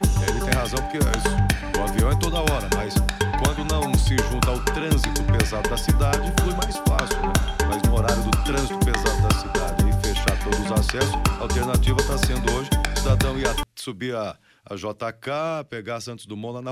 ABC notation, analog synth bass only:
X:1
M:4/4
L:1/16
Q:1/4=123
K:Cdor
V:1 name="Analog synth bass" clef=bass
G,,,2 G,,,4- G,,, z2 G,,,4- G,,, D,,,2 | G,,,2 G,,,4- G,,, z3 G,, G,,,3 D,, z | G,,,2 G,,,4- G,,, z2 G,,,4- G,,, D,,,2 | G,,,2 G,,,4- G,,, z3 D,,,4 D,, z |
G,,,2 G,,,4- G,,, z2 G,,,4- G,,, D,,,2 | G,,,2 G,,,4- G,,, z3 G,, G,,,3 D,, z | G,,,2 G,,,4- G,,, z2 G,,,4- G,,, D,,,2 |]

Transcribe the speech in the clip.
ele tem razão, porque o avião é toda hora, mas quando não se junta ao trânsito pesado da cidade, flui mais fácil, né? Mas no horário do trânsito pesado da cidade, aí fechar todos os acessos, a alternativa está sendo hoje, o cidadão ia subir a, a JK, pegar Santos Dumont lá na